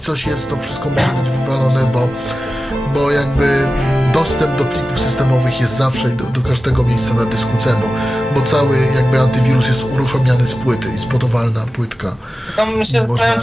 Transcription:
0.22 A1 A2 E3 A3 C4 E4 A4 C5 E5 A5, taiko
0.45 A1 A2 A3 A4 B4 G5
0.67 A1 A2 F3 A3 D4 F4 A4 C5 F5 A5
0.90 A1 A2 A3 A4 E5
1.11 A1 A2 E3 A3 C4 E4 A4 C5 E5 A5
1.34 A1 A2 A3 A4 B4 G5
1.58 A1 A2 A3 A4 C5 A5
1.79 A1 A2 E3 A3 C4 E4 A4 C5 E5 A5
2.02 A1 A2 A3 A4 B4 G5
2.24 A1 A2 A3 A4 C5 A5
2.45 A1 A2 A3 A4 E5
2.68 A1 A2 C3 A3 C4 A4 C5 A5
2.90 A1 A2 A3 A4 B4 G5
3.13 A1 A2 A3 A4 C5 A5
3.36 D2 D3 F3 A3 D4 F4 A4 D5 F5, taiko
3.40 A5
3.58 D2 D3 A3 A4 C5 G5
3.81 D2 D3 G3 A3 E4 G4 A4 D5 G5 A5
4.04 D2 D3 A3 A4 F5
4.26 D2 D3 F3 A3 D4 F4 A4 D5 F5 A5
4.51 D2 D3 A3 A4 C5 G5
4.73 D2 D3 A3 A4 D5 A5
4.96 A1 A2 E3 A3 C4 E4 A4 C5 E5 A5, taiko
5.21 A1 A2 A3 A4 B4 G5
5.46 A1 A2 A3 A4 C5 A5
5.69 A1 A2 A3 A4 E5
5.94 A1 A2 A3 A4 C5 A5, taiko high
6.19 A1 A2 A3 A4 B4 G5, taiko high
6.43 A1 A2 A3 A4 C5 A5, taiko low
6.69 A1 A2 A3 C4 A4 C5 A5, taiko
6.77 A2
6.83 A2
6.89 A2
6.95 A2
7.02 A2
7.08 A2
7.15 A2
7.21 A2
7.28 A2
7.34 A2
7.41 A2
7.48 A2
7.53 A2
7.60 A2
7.66 A2
7.73 A2
7.79 A2
7.85 A2
7.91 A2
7.98 A2
8.04 A2
8.11 A2
8.17 A2
8.23 A2
8.30 A2
8.36 A2
8.43 A2
8.49 A2
8.55 A2
8.62 A2
8.69 A2
8.75 A2
8.88 A2
8.94 A2
9.01 A2
9.07 A2
9.14 A2
9.21 A2
9.27 A2
9.34 A2
9.40 A2
9.46 A2
9.53 A2
9.59 A2
9.66 A2
9.72 A2
9.78 A2
9.85 A2
9.91 A2
9.97 A2
10.04 A2
10.11 A2
10.17 A2
10.23 A2
10.30 A2
10.36 A2
10.42 A2
10.48 A2
10.54 A2
10.61 A2
10.67 A2
10.73 A2
10.80 A2
10.86 A2
10.92 A2
10.99 A2
11.05 A2
11.11 A2

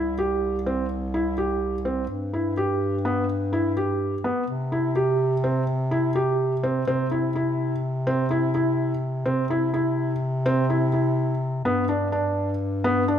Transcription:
Already playing: C2 E4
0.18 G4
0.66 C4
1.14 E4
1.38 G4
1.85 C4
2.10 G2
2.33 E4
2.57 G4
3.05 B3
3.53 E4
3.77 G4
4.24 B3
4.49 C3
4.72 E4
4.96 G4
5.44 C4
5.91 E4
6.15 G4
6.63 C4
6.87 C3 C4
7.11 E4
7.36 E4
8.07 C4
8.31 E4
8.55 E4
9.26 C3 C4
9.50 E4
9.74 E4
10.46 C4
10.70 E4
10.93 E4
11.65 G2 B3
11.89 D4
12.12 D4
12.84 B3
13.08 D4

